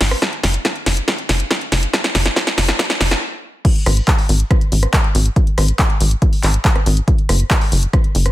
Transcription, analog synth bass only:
0.01 G#1
0.43 F#1
0.86 F#1
1.29 F#1
1.72 F#1
2.15 F#1
2.58 F#1
3.01 F#1
3.86 G#1
4.29 G#1
4.72 G#1
5.15 G#1
5.58 G#1
6.01 G#1
6.43 G#1
6.86 G#1
7.29 F#1
7.72 F#1
8.15 F#1

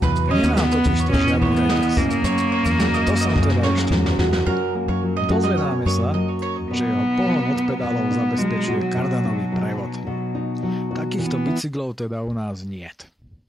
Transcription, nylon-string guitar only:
Already playing: F#3 F#4
0.58 B3
0.86 B3
1.13 E3
1.42 E4
1.68 B3
1.97 F#2
2.24 F#2
2.79 F#3
3.07 A#3
3.36 F#2
3.64 C#4
3.92 F#3
4.19 F#4
4.48 F#2 F#4
4.75 A#3
5.03 F#3
5.31 F#4
5.58 F#2
5.87 A#3
6.14 F#3
6.71 B2
6.99 D#4
7.26 F#3
7.55 B3
7.83 B2
8.11 D#4
8.39 F#3
8.68 F#4
8.96 B2
9.25 D#4
9.52 F#3
9.79 B3
10.07 B2
10.35 D#4
10.63 F#3
10.91 F#4
11.19 E3
11.47 E4

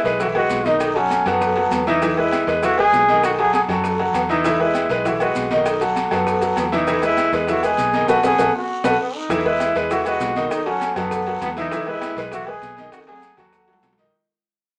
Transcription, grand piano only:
0.05 G#3 G#4 B4
0.20 E3 E4 E5
0.35 G#3 G#4 B4
0.66 D#3 D#4 D#5
0.96 F#3 F#4 A4
1.26 F#3 F#4 A4
1.57 F#3 F#4 A4
1.87 E3 E4 E5
2.02 E3 E4 E5
2.18 G#3 G#4 B4
2.48 G#3 G#4 B4
2.63 E3 E4 E5
2.78 G#3 G#4 B4
3.09 D#3 D#4 D#5
3.39 F#3 F#4 A4
3.69 F#3 F#4 A4
3.99 F#3 F#4 A4
4.30 E3 E4 E5
4.45 E3 E4 E5
4.60 G#3 G#4 B4
4.90 G#3 G#4 B4
5.05 E3 E4 E5
5.21 G#3 G#4 B4
5.51 D#3 D#4 D#5
5.81 F#3 F#4 A4
6.11 F#3 F#4 A4
6.41 F#3 F#4 A4
6.72 E3 E4 E5
6.87 E3 E4 E5
7.03 G#3 G#4 B4
7.33 G#3 G#4 B4
7.49 E3 E4 E5
7.64 G#3 G#4 B4
7.94 D#3 D#4 D#5
8.09 F#4 A4 B4
8.24 F#4 A4 B4
8.39 F#4 A4 B4
8.85 F#4 A4 B4
9.30 E3 E4 E5
9.45 G#3 G#4 B4
9.76 G#3 G#4 B4
9.91 E3 E4 E5
10.06 G#3 G#4 B4
10.36 D#3 D#4 D#5
10.66 F#3 F#4 A4
10.97 F#3 F#4 A4
11.27 F#3 F#4 A4
11.57 E3 E4 E5
11.73 E3 E4 E5
11.88 G#3 G#4 B4
12.18 G#3 G#4 B4
12.32 E3 E4 E5
12.48 G#3 G#4 B4
12.78 D#3 D#4 D#5
13.07 F#3 A3 F#4
13.38 F#3 F#4 A4
13.68 F#3 F#4 A4
13.98 D#3 D#4 D#5

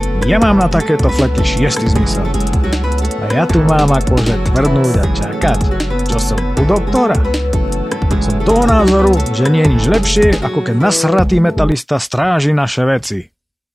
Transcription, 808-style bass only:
Already playing: F#1
0.42 F#1
0.99 C#2
1.38 F#1
1.87 F#1
1.96 F#1
2.34 F#1
2.53 C#2
3.49 F#1
4.07 F#1
4.46 F#1
4.94 F#1
5.03 F#1
5.42 F#1
5.61 F#1
6.57 F#1
7.15 C#2
7.53 F#1
8.02 F#1
8.11 F#1
8.49 F#1
8.69 C#2
9.65 F#1
10.22 F#1
11.18 F#1
11.57 F#1

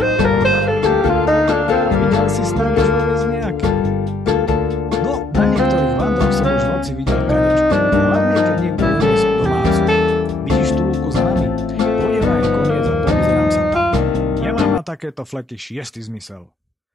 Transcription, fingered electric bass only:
Already playing: A1
0.19 G1
0.41 G1
0.83 D2
1.04 D2
1.91 G1
2.12 G1
2.56 D2
2.77 D2
3.63 G1
3.84 G1
4.27 D2
4.49 D2
5.34 D2
5.56 D2
5.99 D2
6.20 C#2
7.06 C2
7.28 C2
7.71 G2
7.92 G2
8.78 A1
8.98 A1
9.43 E2
9.64 E2
10.50 D2
10.70 D2
11.14 A1
11.36 A1
12.21 G1
12.43 G1
12.85 D#2
13.07 D#2
13.93 C2
14.14 C2
14.58 G2

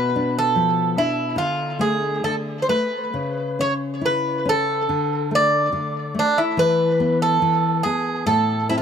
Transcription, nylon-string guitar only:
Already playing: B2
0.16 D4
0.56 F3
0.97 D4
1.36 D3
1.79 A3
2.24 D3
2.69 A3
3.14 C#3
3.59 C#4
4.01 E4
4.45 C#4
4.89 D3
5.31 A3
5.73 D3
6.15 A3
6.57 E3
7.00 B3
7.42 E3
7.85 B3
8.26 A2
8.70 C4

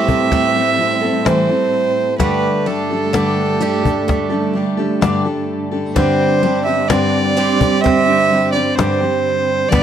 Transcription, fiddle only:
Already playing: E5
1.25 C5
2.18 B4
2.66 A4
5.95 C5
6.65 E5
6.88 D5
7.81 E5
8.52 D5
8.75 C5
9.69 D5

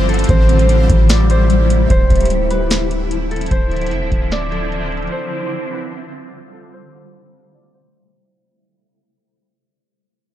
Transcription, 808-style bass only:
Already playing: G1
0.29 A1
0.90 A1
1.90 D1
2.10 D1
3.51 D1
3.91 F1
4.01 D1
4.12 D1

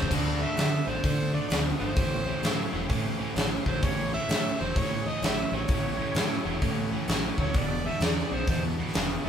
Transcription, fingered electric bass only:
0.10 D2
0.58 D3
0.87 A1
1.04 D3
1.50 D2
1.80 G1
1.96 A1
2.43 A2
2.73 E1
2.89 A2
3.35 A1
3.66 A1
3.83 A1
4.29 A2
4.60 E1
4.76 A2
5.22 A1
5.52 A1
5.68 A1
6.15 A2
6.45 E1
6.62 A2
7.08 A1
7.38 D2
7.55 E1
8.00 E2
8.31 B1
8.48 E2
8.95 E1
9.24 E1

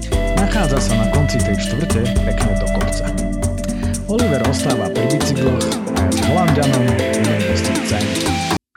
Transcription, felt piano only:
0.12 G3 D4 E4 B4
4.95 A3 C4 E4 C5
5.46 A3 C4 E4 C5
5.87 A3 C4 E4 C5
6.99 A3 C4 E4 C5
7.50 A3 C4 E4 C5
7.64 A3 C4 E4 E5

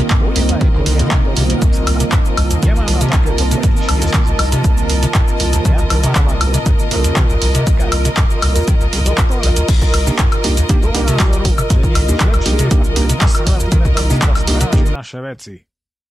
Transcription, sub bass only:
0.36 C2
0.86 C2
1.37 C2
1.87 C2
2.37 C2
2.88 C2
3.38 C2
3.89 C2
4.39 C2
4.89 C2
5.40 C2
5.90 C2
6.41 C2
6.91 C2
7.42 C2
7.92 C2
8.42 C2
8.93 C2
9.43 A#1
9.94 C2
10.44 C2
10.95 C2
11.45 G1
11.95 C2
12.46 C2
12.96 C2
13.47 G1
13.97 C2
14.47 C2

